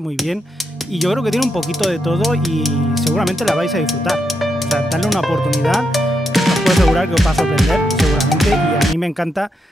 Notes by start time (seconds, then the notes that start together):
0.19 G2 D3 A#3, kick, closed hi-hat
0.60 closed hi-hat
0.81 kick, closed hi-hat
1.01 closed hi-hat
1.33 closed hi-hat
1.42 closed hi-hat
1.63 closed hi-hat
1.74 closed hi-hat
1.83 kick, closed hi-hat
2.24 closed hi-hat
2.45 kick, closed hi-hat
2.66 closed hi-hat
2.97 closed hi-hat
3.07 closed hi-hat
3.27 kick, closed hi-hat
3.38 closed hi-hat
3.48 C3 D5, kick, closed hi-hat
3.89 closed hi-hat
4.09 D5, kick, closed hi-hat
4.30 closed hi-hat
4.41 D5
4.62 closed hi-hat
4.71 D5, closed hi-hat
4.92 closed hi-hat
5.03 closed hi-hat
5.12 kick, closed hi-hat
5.23 C5
5.53 closed hi-hat
5.65 A#4
5.74 kick, closed hi-hat
5.94 D5, closed hi-hat
6.26 closed hi-hat
6.35 A#4, snare, closed hi-hat
6.47 snare
6.56 G4, kick, closed hi-hat
6.67 snare, closed hi-hat
6.76 G2 D3 A#3 G4, kick, snare, closed hi-hat, riser
6.88 low woodblock
7.18 kick, snare, closed hi-hat
7.38 G4, closed hi-hat, low woodblock
7.59 kick, snare, closed hi-hat
7.70 A4
7.91 closed hi-hat
8.00 G4, kick, snare, closed hi-hat
8.20 open hi-hat
8.32 closed hi-hat, low woodblock
8.41 kick, snare, closed hi-hat
8.52 F4, low woodblock
8.82 kick, snare, closed hi-hat